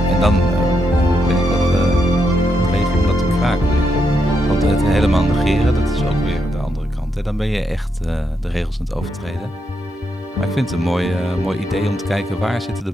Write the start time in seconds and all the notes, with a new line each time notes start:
Already playing: F1 F2 F3 C4 A4 F5 A5
0.24 F2 F3 A3 F4 C5, taiko
0.58 F3 C4 A4 F5, taiko low-mid
0.91 F2 F3 A3 F4 C5 G5 A5, taiko
1.25 F3 C4 A4 F5 D6, taiko low-mid
1.60 F2 A3 F4 C5
1.93 F2 F3 C4 A4 F5, taiko
2.26 F2 A3 F4 C5 C6, taiko low-mid
2.60 F2 F3 C4 A4 F5, taiko low-mid
2.94 F2 F3 A3 F4 C5, taiko
3.27 F3 C4 A4 F5, taiko low-mid
3.61 D1 D2 D3 F3 D4 F4 D5 A5, taiko
3.95 D3 F3 A3 D4 A4 F5, taiko low-mid
4.29 D2 D3 D4 F4 D5 G5
4.62 D2 D3 F3 D4 A4 F5, taiko
4.79 A#5
4.97 D2 D3 F4 D5 A5, taiko low-mid
5.30 D2 F3 D4 F4 A4 F5, taiko low-mid
5.64 D2 D3 F4 D5 G5, taiko
5.98 D3 F3 A3 D4 A4 F5, taiko low-mid
6.15 G5
9.01 G1 G2 D3 G3 A#3 D4 G4 A#4 D5, taiko
9.34 G2 G5
9.69 G2
10.02 G2
10.36 G1 G2 D3 G3 D5
10.69 G1 G2 A#3
11.03 G1 G2 G3 A#3
11.37 G1 G2 A#3 G4
11.70 G1 G2 D3 G3
12.05 G2
12.38 G2 F5
12.72 G2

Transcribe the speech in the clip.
En dan eh, ben ik wel ge- gedreven om dat te kraken, ja. Want het helemaal negeren, dat is ook weer de andere kant. Hè. Dan ben je echt eh, de regels aan het overtreden. Maar ik vind het een mooi, eh, mooi idee om te kijken waar zitten de